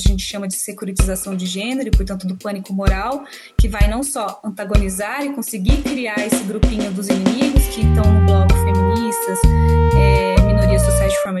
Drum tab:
CC |------------------------------------------------|------------------------------------------------|x-----------------------------------------------|
HH |x--x--x-----x--x--x--x--x-----x--x--x--x--x-----|x--x--x-----x--x--x--x--------------------------|---x--x--x--x--x--x--x--x--x--x--x--x--x--o--x--|
SD |------------r-----------------------r-----------|------------r-----------o-o---o-o---o-o---o-o-o-|------------r-----------------------r-----------|
BD |o-----------o-----------o-----------o--------o--|o-----------o-----------o-----------o-----------|o-----------o-----------o-----------o-----------|